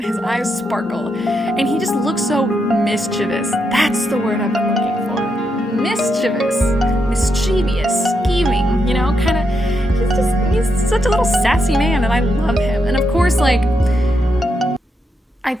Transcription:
0.03 F#3 G#3 A#3 C#4 G#4 A#4 F6
0.24 F3 F#5
0.44 A#3
0.65 G#4
0.86 F4
1.27 G#4 F5
1.47 F4 F#5
1.88 G#4 G#5
2.09 F4
2.29 A#3
2.50 G#4
2.70 F3 F5
2.91 A#3
3.11 G#4
3.32 G#4 A#4
3.53 C#4 F#5
3.73 A#3
3.94 G#4
4.14 F4
4.55 G#4 F5
4.76 F4 F#5
5.17 G#4 G#5
5.38 F4
5.58 A#3
5.78 G#4
5.99 F4 D#5
6.20 A#3
6.40 G#4 C#5
6.61 F#1 F#3 G#3 A#3 F#4 G#4 C#5 F6
6.81 F#5
7.23 F#1
7.84 F5
8.05 F#5
8.25 F#1
8.46 G#5
8.97 A#1
9.28 F#1 F5
9.90 F#1 G#4 A#4
10.10 F#5
10.51 F#1
11.12 F5
11.34 F#5
11.54 F#1
11.75 G#5
12.56 F#1 D#5
12.98 C#5
13.18 B1 D3 F#3 B3 D4 F#4 C#5
13.38 F#5
13.80 B1
14.42 F5
14.61 F#5

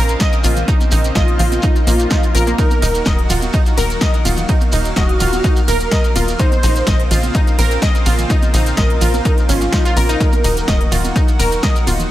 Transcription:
Already playing: A#1 C#3 A#3 C4 F4
0.09 closed hi-hat, shekere
0.20 D#5, kick, snare, closed hi-hat, shekere
0.32 closed hi-hat, shekere
0.44 A#1 F4, open hi-hat, high conga, shekere
0.56 closed hi-hat, low conga, shekere
0.68 D#4, kick, closed hi-hat, shekere
0.81 closed hi-hat, high conga, shekere
0.91 A#1 D#4, open hi-hat, shekere
1.04 closed hi-hat, shekere
1.15 A#1 F4 D#5, kick, snare, closed hi-hat, high conga, shekere
1.28 closed hi-hat
1.39 A#1 F4, open hi-hat, low conga, shekere
1.52 closed hi-hat, high conga, shekere
1.62 D#4, kick, closed hi-hat, shekere
1.76 closed hi-hat, shekere
1.87 A#1 A#3 F4, open hi-hat, high conga, shekere
1.99 closed hi-hat, shekere
2.10 D#4, kick, snare, closed hi-hat, shekere
2.23 closed hi-hat, shekere
2.35 A#1 A#4, open hi-hat, high conga, shekere
2.47 A#3, closed hi-hat, shekere
2.58 D#3 F#3 A#3 D#4 F#4 A#4, kick, closed hi-hat, ride, low conga, shekere
2.71 closed hi-hat, high conga, shekere
2.82 D#1 D#4, open hi-hat, ride, shekere
2.94 closed hi-hat, shekere
3.05 D#1 D#5, kick, snare, closed hi-hat, ride, high conga, shekere
3.19 closed hi-hat
3.30 D#1 F4, open hi-hat, ride, low conga, shekere
3.42 closed hi-hat, high conga, shekere
3.53 D#4, kick, closed hi-hat, ride, shekere
3.66 closed hi-hat, shekere
3.77 D#1 A#4, open hi-hat, ride, high conga, shekere
3.90 closed hi-hat, shekere
4.01 D#5, kick, snare, closed hi-hat, ride, shekere
4.14 closed hi-hat, shekere
4.25 D#1 F4, open hi-hat, ride, high conga, shekere
4.37 closed hi-hat, low conga, shekere
4.48 D#4 F5, kick, closed hi-hat, ride, shekere
4.61 closed hi-hat, high conga, shekere
4.72 D#1 D#4, open hi-hat, ride, shekere
4.85 closed hi-hat, shekere
4.96 D#1 F#4 D#5, kick, snare, closed hi-hat, ride, high conga, shekere
5.09 closed hi-hat
5.20 D#1 F4, open hi-hat, ride, low conga, shekere
5.33 closed hi-hat, high conga, shekere
5.44 D#4, kick, closed hi-hat, ride, shekere
5.56 closed hi-hat, shekere
5.68 D#1 A#4, open hi-hat, ride, high conga, shekere
5.80 closed hi-hat, shekere
5.91 D#5, kick, snare, closed hi-hat, ride, shekere
6.04 closed hi-hat, shekere
6.16 D#1 F4, open hi-hat, ride, high conga, shekere
6.28 closed hi-hat, shekere
6.39 C#3 C4 D#4 F4 C5, kick, closed hi-hat, ride, low conga, shekere
6.52 closed hi-hat, high conga, shekere
6.63 A#1 D#4, open hi-hat, ride, shekere
6.76 closed hi-hat, shekere
6.87 A#1 D#5, kick, snare, closed hi-hat, ride, high conga, shekere
7.00 closed hi-hat
7.11 A#1 F4, open hi-hat, ride, low conga, shekere
7.22 closed hi-hat, high conga, shekere
7.34 D#4, kick, closed hi-hat, ride, shekere
7.47 closed hi-hat, shekere
7.59 A#1 A#4, open hi-hat, ride, high conga, shekere
7.71 closed hi-hat, shekere
7.82 D#5, kick, snare, closed hi-hat, ride, shekere
7.95 closed hi-hat, shekere
8.06 A#1 F4, open hi-hat, ride, high conga, shekere
8.18 closed hi-hat, low conga, shekere
8.30 D#4, kick, closed hi-hat, ride, low conga, shekere
8.42 closed hi-hat, high conga, shekere
8.54 A#1 D#4, open hi-hat, ride, shekere
8.66 closed hi-hat, shekere
8.77 A#1 A#4 D#5, kick, snare, closed hi-hat, ride, high conga, shekere
8.90 closed hi-hat
9.01 A#1 F4, open hi-hat, ride, low conga, shekere
9.14 closed hi-hat, high conga, shekere
9.25 D#4, kick, closed hi-hat, ride, shekere
9.38 closed hi-hat, shekere
9.49 G#1 C#4 F4, open hi-hat, ride, high conga, shekere
9.61 snare, closed hi-hat, shekere
9.72 D#4, kick, snare, closed hi-hat, ride, shekere
9.85 F4, closed hi-hat, shekere
9.97 A#1 A#4, open hi-hat, ride, high conga, shekere
10.09 D#4, closed hi-hat, shekere
10.20 D#3 F#3 D#4 F#4 A#4, kick, closed hi-hat, ride, low conga, shekere
10.32 closed hi-hat, high conga, shekere
10.44 D#1 D#4, open hi-hat, ride, shekere
10.57 closed hi-hat, shekere
10.68 D#1 D#5, kick, snare, closed hi-hat, ride, high conga, shekere
10.81 closed hi-hat
10.92 D#1 F4, open hi-hat, ride, low conga, shekere
11.04 closed hi-hat, high conga, shekere
11.16 D#4, kick, closed hi-hat, ride, shekere
11.28 closed hi-hat, shekere
11.39 D#1 A#4, open hi-hat, ride, high conga, shekere
11.52 closed hi-hat, shekere
11.63 D#5, kick, snare, closed hi-hat, ride, shekere
11.76 closed hi-hat, shekere
11.87 D#1 F4, open hi-hat, ride, high conga, shekere
12.00 closed hi-hat, low conga, shekere

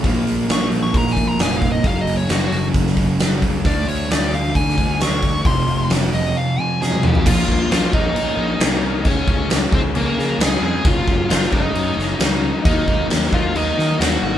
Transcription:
0.02 A#1 A#2 F3 A#3, kick, open hi-hat
0.07 A#3
0.27 A#1, open hi-hat
0.49 A#1 C#6, snare, open hi-hat
0.72 A#1, open hi-hat
0.83 C#6
0.94 A#1 A#5, kick, open hi-hat
1.07 snare
1.12 A#3 G#5
1.17 A#1 A#2 F3, kick, open hi-hat
1.28 A#5
1.39 F1 A#2 F3 A#3 G#5, snare, open hi-hat
1.57 F5
1.62 kick, open hi-hat
1.72 D#5
1.83 F#1 F#2 C#3 F#3, kick, open hi-hat
1.87 F#3 F5
2.01 D#5
2.06 F#1, open hi-hat
2.17 C#5
2.29 F#1 F#4, snare, open hi-hat
2.45 F#4
2.51 F#1, open hi-hat
2.74 F#1, kick, open hi-hat
2.86 snare
2.97 F#1 F#2 C#3 F#3, kick, open hi-hat
3.18 F#1 F#2 C#3, snare, open hi-hat
3.22 F#3
3.42 C#2, kick, open hi-hat
3.64 D2 D3 A3 D4 D5, kick, open hi-hat
3.87 D2 C#5, open hi-hat
4.08 D2 D5, snare, open hi-hat
4.31 D2 F5, open hi-hat
4.55 D2 G#5, kick, open hi-hat
4.69 snare
4.77 D2 D3 A3 D4, kick, open hi-hat
5.00 D2 D3 A3 D4 C#6, snare, open hi-hat
5.22 kick, open hi-hat
5.44 F1 F2 C3 F3 C6, kick, open hi-hat
5.67 F1, open hi-hat
5.90 F1, snare, open hi-hat
6.13 F1 D#5, open hi-hat
6.37 F5
6.57 F2 C3 F3 G#5
6.80 F2 C3 F3 G#4 G#5, snare
6.92 high tom
7.03 G#4 F5 G#5, mid tom
7.15 floor tom
7.25 A#1 A#2 F3 A#3 C#4 F4 F5, kick, crash
7.47 A#1 F3 A#3 C#4, kick
7.70 A#1 A#2 F3 A#3 C#4 F4 F5, snare, crash
7.93 A#1 A#2 F3 A#3 C#4 D#4 D#5, kick
8.15 A#2 F3 A#3 C#4, crash
8.37 A#1 F3 A#3 C#4
8.60 C2 A#2 F3 A#3 C#4, snare, crash
8.83 F3 A#3 C#4
9.05 C#2 C#3 F3 G#3 C#4 C#5, kick, crash
9.27 C#2 F3 G#3 C#4, kick
9.48 C#2 C#3 F3 G#3, snare, crash
9.53 C#4
9.72 C#2 C#3 F3 G#3 C4 C#4 C5, kick
9.94 C#2 C#3 F3 G#3 A#3 C#4 A#4, crash
10.16 C#3 F3 G#3 C#4, snare
10.39 C#2 C#3 F3 G#3 C#4 G#4, snare, crash
10.43 G#5
10.61 F2 F3 G#3 C#4 G#4 G#5
10.83 F#1 F#2 C#3 F#3 A3 C#4 F4 F5, kick, crash
11.05 F#1 F#3 A3 C#4, kick
11.28 F#1 C#3 F#3 A3 C#4 F4 F5, snare, crash
11.43 snare
11.51 F#1 F#2 C#3 F#3 A3 C#4 D#4 D#5, kick
11.73 F#2 C#3 F#3 A3 C#4, crash
11.97 F#1 F#3 A3 C#4, snare
12.18 C#2 F#2 C#3 F#3 A3 C#4, snare, crash
12.41 F#3 A3 C#4
12.63 D#2 D#3 F#3 A#3 D#4 D#5, kick, crash
12.86 D#2 F#3 A#3 D#4, kick
13.08 D#2 D#3 F#3 A#3 D#4, snare, crash
13.23 snare
13.31 D#2 D#3 F#3 A#3 D#4 F4 F5, kick
13.54 D#2 D#3 F#3 A#3 D#4 D#5, crash
13.76 D#3 F#3 A#3 D#4, snare
13.98 D#2 D#3 F#3 A#3 D#4 F#4 F#5, snare, crash
14.22 G#1 F#3 A#3 D#4 F#4 F#5

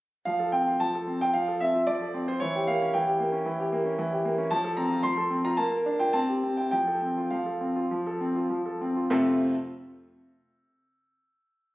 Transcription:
0.25 F3 F5
0.39 A4
0.52 C4 G5
0.68 F4
0.80 F3 A5
0.95 A4
1.07 C4
1.21 F4 G5
1.34 F3 F5
1.48 A4
1.60 C4 E5
1.74 F4
1.87 F3 D5
2.01 A4
2.14 C4
2.28 F4 C5
2.40 E3 C#5
2.55 G4
2.67 A#3 F5
2.82 C#4
2.94 E3 G5
3.07 G4
3.20 A#3
3.32 C#4
3.46 E3
3.59 G4
3.72 A#3
3.85 C#4
3.99 E3
4.12 G4
4.25 A#3
4.38 C#4
4.51 F3 A5
4.64 A4
4.77 C4 A#5
4.91 F4
5.03 F3 C6
5.17 A4
5.30 C4
5.45 F4 A#5
5.57 A#3 A5
5.72 A#4
5.86 D4
5.99 F4 G5
6.13 C4 A5
6.28 G4
6.44 C4
6.57 E4 G5
6.71 F3 G5
6.87 A4
7.02 C4
7.17 F4
7.30 F3 F5
7.46 A4
7.61 C4
7.76 F4
7.91 F3
8.06 A4
8.21 C4
8.36 F4
8.50 F3
8.65 A4
8.81 C4
8.96 F4
9.10 F2 C3 A3 C4 F4 A4

